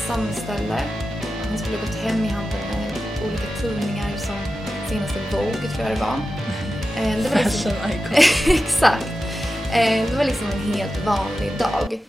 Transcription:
Already playing: picked electric bass A1, distorted electric guitar A2 E3 A3, lead electric guitar A4 C#5
0.13 distorted electric guitar A2 E3, kick, ride
0.24 distorted electric guitar A2 E3
0.31 distorted electric guitar A2 E3, lead electric guitar C#5 F5
0.35 picked electric bass A1, snare, ride
0.57 picked electric bass A1, distorted electric guitar A2 E3, kick, ride
0.68 distorted electric guitar A2 E3
0.76 picked electric bass A1, distorted electric guitar A2 E3 A3, lead electric guitar C#5 E5, kick, ride
1.00 picked electric bass A1, distorted electric guitar A2 E3, kick, ride
1.10 distorted electric guitar A2 E3
1.20 picked electric bass A1, distorted electric guitar A2 E3 A3, lead electric guitar A4 D5, snare, ride
1.44 distorted electric guitar A2 E3, kick, ride
1.53 distorted electric guitar A2 E3
1.63 picked electric bass A1, distorted electric guitar A2 E3 A3, lead electric guitar A4 C#5, kick, ride
1.85 distorted electric guitar A2 E3, kick, ride
1.95 distorted electric guitar A2 E3
2.06 picked electric bass A1, distorted electric guitar A2 E3, lead electric guitar C#5 E5, snare, ride
2.29 picked electric bass A1, distorted electric guitar A2 E3, kick, ride
2.38 distorted electric guitar A2 E3
2.50 picked electric bass A1, distorted electric guitar A2 E3 A3, kick, ride
2.71 picked electric bass A1, distorted electric guitar A2 E3, kick, ride
2.82 distorted electric guitar A2 E3
2.92 picked electric bass A1, distorted electric guitar A2 E3 A3, lead electric guitar A4 D5, snare, ride
3.14 distorted electric guitar A2 E3, kick, ride
3.25 distorted electric guitar A2 E3
3.34 picked electric bass G1, distorted electric guitar G2 D3 G3, lead electric guitar A#4 C#5, kick, ride
3.59 distorted electric guitar G2 D3, kick, ride
3.70 distorted electric guitar G2 D3
3.78 picked electric bass G1, distorted electric guitar G2 D3, lead electric guitar D5 F5, snare, ride
4.00 picked electric bass G1, distorted electric guitar G2 D3, kick, ride
4.11 distorted electric guitar G2 D3, lead electric guitar A#4 D5
4.19 distorted electric guitar G2 D3 G3, lead electric guitar A#4
4.24 picked electric bass G1, lead electric guitar E5, kick, ride
4.44 picked electric bass G1, distorted electric guitar G2 D3, kick, ride
4.55 distorted electric guitar G2 D3
4.65 picked electric bass G1, distorted electric guitar G2 D3 G3, snare, ride
4.84 distorted electric guitar G2 D3, lead electric guitar A#4 D5
4.89 kick, ride
4.97 distorted electric guitar G2 D3
5.08 picked electric bass G1, distorted electric guitar G2 D3 G3, lead electric guitar A#4 D5, kick, ride
5.30 distorted electric guitar G2 D3, kick, ride
5.39 distorted electric guitar G2 D3, lead electric guitar C#5 E5
5.48 lead electric guitar D5
5.52 picked electric bass G1, distorted electric guitar G2 D3, lead electric guitar F5, snare, ride
5.69 lead electric guitar D5
5.74 picked electric bass G1, distorted electric guitar G2 D3, lead electric guitar G5, kick, ride
5.86 distorted electric guitar G2 D3
5.95 picked electric bass G1, distorted electric guitar G2 D3 G3, kick, snare
6.17 picked electric bass G1, distorted electric guitar G2 D3, high tom
6.28 distorted electric guitar G2 D3
6.39 picked electric bass G1, distorted electric guitar G2 D3 G3, lead electric guitar A#4 D5, mid tom
6.50 mid tom
6.61 distorted electric guitar G2 D3, floor tom
6.71 distorted electric guitar G2 D3, floor tom
6.79 lead electric guitar A4 C#5, kick, crash, ride
6.83 picked electric bass A1, distorted electric guitar A2 E3 A3
7.05 distorted electric guitar A2 E3, kick, ride
7.16 distorted electric guitar A2 E3
7.24 picked electric bass A1, distorted electric guitar A2, lead electric guitar C#5 F5, snare, ride
7.29 distorted electric guitar E3
7.48 picked electric bass A1, distorted electric guitar A2 E3, kick, ride
7.61 distorted electric guitar A2 E3
7.68 picked electric bass A1, lead electric guitar C#5 E5, kick, ride
7.72 distorted electric guitar A2 E3 A3
7.91 picked electric bass A1, distorted electric guitar A2 E3, kick, ride
8.04 distorted electric guitar A2 E3
8.12 picked electric bass A1, distorted electric guitar A2 E3 A3, lead electric guitar A4 D5, snare, ride
8.35 distorted electric guitar A2 E3, kick, ride
8.47 distorted electric guitar A2 E3
8.53 picked electric bass A1, distorted electric guitar A2, lead electric guitar A4 C#5, kick, ride
8.58 distorted electric guitar E3 A3
8.78 distorted electric guitar A2 E3, kick, ride
8.88 distorted electric guitar A2 E3
8.98 picked electric bass A1, distorted electric guitar A2 E3, lead electric guitar C#5 E5, snare, ride
9.21 picked electric bass A1, distorted electric guitar A2 E3, kick, ride
9.32 distorted electric guitar A2 E3
9.42 picked electric bass A1, distorted electric guitar A2 E3 A3, kick, ride
9.64 picked electric bass A1, distorted electric guitar A2 E3, kick, ride
9.75 distorted electric guitar A2 E3
9.85 picked electric bass A1, distorted electric guitar A2 E3 A3, lead electric guitar A4 C#5, snare, ride
10.07 distorted electric guitar A2 E3, kick, ride
10.18 distorted electric guitar A2 E3
10.28 picked electric bass G1, distorted electric guitar G2 D3 G3, lead electric guitar G4 A#4, kick, ride
10.50 distorted electric guitar G2 D3, kick, ride
10.60 distorted electric guitar G2 D3
10.72 picked electric bass G1, distorted electric guitar G2 D3, lead electric guitar A#4 E5, snare, ride
10.92 picked electric bass G1, distorted electric guitar G2 D3, lead electric guitar A#4, kick, ride
10.97 lead electric guitar D5
11.03 distorted electric guitar G2 D3
11.14 picked electric bass G1, distorted electric guitar G2 D3 G3, kick, ride
11.36 picked electric bass G1, distorted electric guitar G2 D3, kick, ride
11.48 distorted electric guitar G2 D3
11.58 picked electric bass G1, distorted electric guitar G2 D3 G3, snare, ride
11.81 distorted electric guitar G2 D3, kick, ride

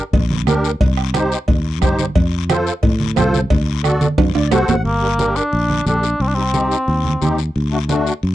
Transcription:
0.13 fingered electric bass A#1, bombo low, cowbell, high conga, low conga, long guiro
0.30 high conga
0.47 fingered electric bass D2, accordion D4 G4 A#4, bombo rim, high conga, low timbale, short guiro
0.64 short guiro
0.80 fingered electric bass C2, bombo low, cowbell, high conga, low conga, long guiro
0.97 bombo rim
1.14 accordion D#4 G4 C5, bombo rim, high conga, short guiro
1.32 short guiro
1.48 fingered electric bass D#2, bombo low, cowbell, high conga, low conga, long guiro
1.81 fingered electric bass G2, accordion D#4 G4 C5, bombo low, bombo rim, high conga, low conga, short guiro
1.99 high conga, short guiro
2.15 fingered electric bass F2, bombo low, cowbell, high conga, low conga, long guiro
2.49 accordion F4 A4 C5, bombo rim, high conga, short guiro
2.67 short guiro
2.83 fingered electric bass A2, bombo low, cowbell, high conga, low conga, long guiro
3.00 high conga
3.16 fingered electric bass C2, accordion F4 A4 C5, bombo rim, high conga, low conga, low timbale, short guiro
3.34 high conga, short guiro
3.50 fingered electric bass D2, bombo low, cowbell, high conga, low conga, long guiro
3.83 accordion F#4 A4 D5, bombo rim, high conga, short guiro
4.01 high conga, short guiro
4.18 fingered electric bass F#2, bombo low, cowbell, high conga, high timbale, long guiro
4.35 fingered electric bass D2, accordion D5, high timbale
4.51 fingered electric bass C2, accordion F#4 A4 C5 F#5, bombo rim, low conga, low timbale, short guiro
4.68 fingered electric bass A1, low conga, low timbale, short guiro
4.85 fingered electric bass G1, cor anglais A#3, high conga, long guiro
5.02 accordion D4 G4 A#4
5.18 accordion D4 G4 A#4, high conga, short guiro
5.36 cor anglais D4, short guiro
5.53 fingered electric bass A#1, high conga, long guiro
5.70 high conga
5.86 fingered electric bass A#1, accordion D4 G4 A4, cor anglais D4, high conga, short guiro
6.03 short guiro
6.20 fingered electric bass C2, cor anglais C4, high conga, long guiro
6.28 cor anglais D4
6.35 cor anglais C4, accordion C4 D#4 G4
6.53 accordion C4 D#4 G4, high conga, short guiro
6.71 short guiro
6.88 fingered electric bass D#2, high conga, long guiro
7.05 high conga
7.21 fingered electric bass D#2, accordion C4 D#4 G4, high conga, short guiro
7.38 short guiro
7.56 fingered electric bass D2, high conga, long guiro
7.72 accordion A3 D4 F#4
7.89 accordion A3 D4 F#4, high conga, short guiro
8.07 short guiro
8.23 fingered electric bass F#2, high conga, long guiro

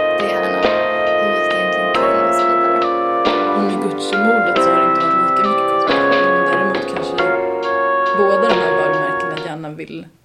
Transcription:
Already playing: fingered electric bass F1, tonewheel organ D#3 A3 C4 F4, grand piano A3 D#4 F4 C5, oboe D#5
0.19 oboe D#5, kick, closed hi-hat
0.63 fingered electric bass F1, grand piano A3 D#4 F4 C5, tonewheel organ C4, snare, closed hi-hat
1.07 closed hi-hat
1.50 kick, closed hi-hat
1.94 fingered electric bass A#1, grand piano A#2 A#3 C#4 F4 C5, tonewheel organ C#3 F3 A#3 F4, oboe E5, kick, closed hi-hat
2.03 grand piano C#5
2.39 closed hi-hat, tambourine
2.82 oboe D5, kick, closed hi-hat, tambourine
3.24 fingered electric bass G1, grand piano G2 G3 D4 F4 A#4, tonewheel organ D3 G3 B3, snare, closed hi-hat, tambourine
3.33 grand piano B4
3.69 closed hi-hat
4.13 oboe F5, kick, closed hi-hat, tambourine
4.55 fingered electric bass C2, grand piano C3 G3 C4 E4 C5, tonewheel organ E3 C4 G4, oboe E5, kick, closed hi-hat
5.00 closed hi-hat, tambourine
5.44 oboe D5, closed hi-hat, tambourine
5.87 fingered electric bass C#2, grand piano C#3 G#3 C#4 F4 B4, tonewheel organ F3 B3 C#4 G#4, oboe C#5, snare, tambourine
6.11 snare
6.53 mid tom
6.75 mid tom, tambourine
6.96 floor tom
7.18 fingered electric bass F#1, tonewheel organ F#3 C#4 A#4, grand piano A3 F4 F#4 C#5, oboe F5, kick, closed hi-hat
7.24 grand piano A#3
7.63 oboe C#5, closed hi-hat, tambourine
8.06 closed hi-hat, tambourine
8.49 fingered electric bass C#2, grand piano A#3 F4 F#4 A#4, oboe C#5, snare, closed hi-hat, tambourine
8.93 closed hi-hat
9.37 kick, closed hi-hat, tambourine

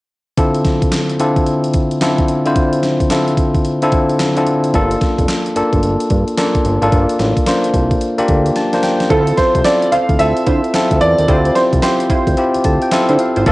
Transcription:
0.38 tine electric piano D3 C4 E4 F4 A4, kick, closed hi-hat
0.55 closed hi-hat
0.65 kick, snare, closed hi-hat
0.82 kick, closed hi-hat
0.92 snare, clap, closed hi-hat
1.10 closed hi-hat
1.19 tine electric piano D3 C4 E4 F4 A4, closed hi-hat
1.36 kick, closed hi-hat
1.46 closed hi-hat
1.64 closed hi-hat
1.74 kick, closed hi-hat
1.91 closed hi-hat
2.01 tine electric piano D3 C4 E4 F4 A4, snare, clap, closed hi-hat
2.18 kick, closed hi-hat
2.28 closed hi-hat
2.46 tine electric piano D3 C4 E4 F4 C5, closed hi-hat
2.56 kick, closed hi-hat
2.73 closed hi-hat
2.83 snare, closed hi-hat
3.00 kick, closed hi-hat
3.10 tine electric piano D3 C4 E4 F4 A4, snare, clap, closed hi-hat
3.28 closed hi-hat
3.37 kick, closed hi-hat
3.55 kick, closed hi-hat
3.65 closed hi-hat
3.82 tine electric piano D3 C4 E4 F4 A4, closed hi-hat
3.92 kick, closed hi-hat
4.09 closed hi-hat
4.19 snare, clap, closed hi-hat
4.37 tine electric piano D3 C4 E4 F4 A4, closed hi-hat
4.47 closed hi-hat
4.64 closed hi-hat
4.74 analog synth bass G1, tine electric piano A#3 D4 F4 A4, kick, closed hi-hat
4.91 closed hi-hat
5.01 kick, snare, closed hi-hat
5.19 analog synth bass F1, kick, closed hi-hat
5.28 snare, clap, closed hi-hat
5.46 closed hi-hat
5.56 analog synth bass G1, tine electric piano A#3 D4 F4 A4, closed hi-hat
5.73 analog synth bass G1, kick, closed hi-hat
5.83 analog synth bass G1, closed hi-hat
6.00 closed hi-hat
6.10 analog synth bass G2, kick, closed hi-hat
6.28 closed hi-hat
6.38 tine electric piano A#3 D4 F4 A4, snare, clap, closed hi-hat
6.55 kick, closed hi-hat
6.65 analog synth bass G1, closed hi-hat
6.82 analog synth bass G#1, tine electric piano A#3 D4 F4 A4, closed hi-hat
6.92 analog synth bass G1, kick, closed hi-hat
7.09 closed hi-hat
7.19 analog synth bass A1, snare, closed hi-hat
7.37 kick, closed hi-hat
7.46 tine electric piano A#3 D4 F4 C5, snare, clap, closed hi-hat
7.64 closed hi-hat
7.74 analog synth bass C2, kick, closed hi-hat
7.91 kick, closed hi-hat
8.01 closed hi-hat
8.18 analog synth bass D2, tine electric piano A#3 D4 F4 G4, closed hi-hat
8.28 analog synth bass D2, kick, closed hi-hat
8.46 closed hi-hat
8.56 tine electric piano A5, snare, closed hi-hat
8.73 tine electric piano A#3 D4 F4 C5, snare, closed hi-hat
8.83 tine electric piano G5, snare, closed hi-hat
9.00 snare, closed hi-hat
9.10 analog synth bass D2, tine electric piano C4 E4 F4 A4, analog polysynth E4 F4 C5, grand piano A4, kick, closed hi-hat
9.27 closed hi-hat
9.37 grand piano C5, kick, snare, closed hi-hat
9.55 analog synth bass C2, kick, closed hi-hat
9.64 tine electric piano C4 E4 F4 A4, grand piano D5, snare, clap, closed hi-hat
9.82 closed hi-hat
9.92 analog synth bass D2, analog polysynth E4 F4 C5, grand piano F5, closed hi-hat
10.09 analog synth bass D2, kick, closed hi-hat
10.19 analog synth bass D2, tine electric piano C4 E4 F4 A4, grand piano E5, closed hi-hat
10.37 closed hi-hat
10.46 analog synth bass D3, analog polysynth E4 F4 C5, kick, closed hi-hat
10.64 closed hi-hat
10.74 tine electric piano C4 E4 F4 A4, snare, clap, closed hi-hat
10.91 analog synth bass D2, kick, closed hi-hat
11.01 analog synth bass E2, grand piano D5, closed hi-hat
11.18 analog synth bass D#2, closed hi-hat
11.28 analog synth bass D2, tine electric piano C4 E4 F4 G4, analog polysynth E4 F4 C5, kick, closed hi-hat
11.45 closed hi-hat
11.55 grand piano C5, snare, closed hi-hat
11.73 analog synth bass C2, kick, closed hi-hat
11.83 tine electric piano C4 E4 F4 G4, grand piano C5, snare, clap, closed hi-hat
12.00 closed hi-hat
12.10 analog synth bass D2, analog polysynth E4 F4 C5, kick, closed hi-hat
12.27 analog synth bass D2, kick, closed hi-hat
12.37 tine electric piano C4 E4 F4 G4, closed hi-hat
12.55 analog synth bass D2, closed hi-hat
12.64 analog synth bass D2, tine electric piano A5, kick, closed hi-hat
12.82 tine electric piano G5, closed hi-hat
12.92 tine electric piano C4 E4 F4 A4 F5, snare, clap, closed hi-hat
13.09 analog synth bass D3, analog polysynth E4 F4 C5, closed hi-hat
13.19 tine electric piano F5, closed hi-hat
13.36 analog synth bass G#1, analog polysynth E4 F4 C5, closed hi-hat
13.46 analog synth bass G1, analog polysynth A#3 F4 A4, tine electric piano A#3 D4 F4 A4, kick, closed hi-hat

